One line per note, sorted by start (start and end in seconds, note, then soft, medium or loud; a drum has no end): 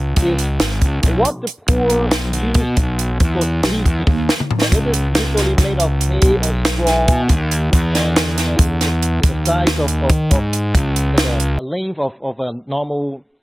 0.00 0.14 C#2 medium
0.16 0.58 C#2 medium
0.16 kick loud
0.16 closed hi-hat medium
0.39 closed hi-hat medium
0.60 0.81 G#1 medium
0.60 snare loud
0.60 closed hi-hat medium
0.82 1.02 C#2 medium
0.82 kick medium
0.82 closed hi-hat medium
1.03 1.24 B1 medium
1.03 kick medium
1.03 closed hi-hat medium
1.25 closed hi-hat medium
1.47 closed hi-hat medium
1.68 2.51 B1 medium
1.68 kick loud
1.68 closed hi-hat medium
1.90 closed hi-hat medium
2.11 snare medium
2.11 closed hi-hat medium
2.33 closed hi-hat medium
2.54 2.75 B2 medium
2.54 kick loud
2.54 closed hi-hat medium
2.77 3.18 B1 medium
2.77 kick medium
2.77 closed hi-hat medium
2.99 closed hi-hat medium
3.20 3.61 E2 medium
3.20 kick loud
3.20 closed hi-hat medium
3.41 closed hi-hat medium
3.63 3.84 B1 medium
3.63 snare medium
3.63 closed hi-hat medium
3.85 4.06 E2 medium
3.85 kick medium
3.85 closed hi-hat medium
4.07 4.27 D#2 medium
4.07 kick loud
4.07 high tom medium
4.29 snare medium
4.40 mid tom medium
4.51 floor tom medium
4.62 snare medium
4.72 5.54 C#2 medium
4.72 kick loud
4.72 closed hi-hat medium
4.94 closed hi-hat medium
5.15 snare medium
5.15 closed hi-hat medium
5.37 snare soft
5.37 closed hi-hat medium
5.58 6.19 C#2 medium
5.58 kick loud
5.58 snare soft
5.58 closed hi-hat medium
5.80 closed hi-hat medium
6.01 closed hi-hat medium
6.22 7.05 B1 medium
6.22 kick loud
6.22 closed hi-hat medium
6.43 closed hi-hat medium
6.65 snare loud
6.65 closed hi-hat medium
6.87 snare soft
6.87 closed hi-hat medium
7.08 7.29 B2 medium
7.08 kick loud
7.08 closed hi-hat medium
7.29 7.70 D#2 medium
7.29 kick medium
7.29 closed hi-hat medium
7.51 closed hi-hat medium
7.73 8.56 E2 loud
7.73 kick medium
7.73 closed hi-hat medium
7.95 snare soft
7.95 closed hi-hat medium
8.16 snare medium
8.16 closed hi-hat medium
8.38 snare soft
8.38 closed hi-hat medium
8.59 9.20 E2 medium
8.59 kick medium
8.59 closed hi-hat loud
8.81 snare soft
8.81 closed hi-hat medium
9.02 closed hi-hat medium
9.23 10.06 D#2 medium
9.23 kick loud
9.23 closed hi-hat medium
9.46 closed hi-hat medium
9.67 snare loud
9.67 closed hi-hat medium
9.88 closed hi-hat medium
10.10 10.30 D#3 medium
10.10 kick loud
10.10 closed hi-hat medium
10.31 10.72 G#2 medium
10.31 kick medium
10.31 closed hi-hat medium
10.53 closed hi-hat medium
10.75 11.57 C#2 medium
10.75 kick medium
10.75 closed hi-hat medium
10.96 closed hi-hat medium
11.18 snare medium
11.18 closed hi-hat medium
11.40 closed hi-hat medium